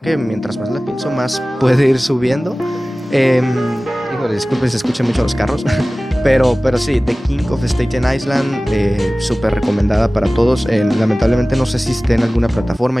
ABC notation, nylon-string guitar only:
X:1
M:4/4
L:1/16
Q:"Swing 16ths" 1/4=94
K:Cm
V:1 name="Nylon-string guitar"
F3 E F G E4 F6 | F3 D F G A2 B3 A4- A | F3 E F G E4 F6 | F3 D F G A2 B3 A4- A |
F3 E F G E4 F6 |]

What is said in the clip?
que mientras más la pienso, más puede ir subiendo. Eh, híjole, disculpen si escuchan mucho los carros, pero, pero sí, The King of Staten Island, eh, súper recomendada para todos. Lamentablemente no sé si esté en alguna plataforma,